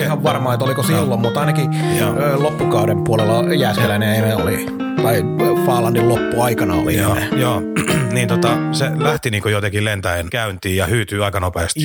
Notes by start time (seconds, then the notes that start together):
Already playing: D#3 G3 C#4 F4 A#4
0.26 A#2 C5
0.66 C#5
0.84 G3
1.24 A#4
1.42 D#3
1.83 F4
2.01 A#3
2.41 C#5
2.59 D#3 F4
3.19 F3 D#5
3.60 G3
3.77 G#3 A#4 C#5
4.20 A#4
4.38 C4 A#4
4.80 C4
4.97 D#3 F#4
5.39 F4
5.56 F#3
5.97 G#3 F4
6.15 A3 D#4 F#4
6.58 D#4
6.73 D#4
7.32 A3 D#4
7.88 F#3 D#5
8.30 F3
8.46 D#3 A#3 D#4 G4 C#5
9.01 A#3 A4
9.07 A#4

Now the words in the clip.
En ole ihan varma, että oliko silloin, no. mutta ainakin Joo. loppukauden puolella Jääskeläinen ja Eme oli tai Faalandin loppuaikana oli. Joo, ne. joo. niin tota, se lähti niin jotenkin lentäen käyntiin ja hyytyi aika nopeasti.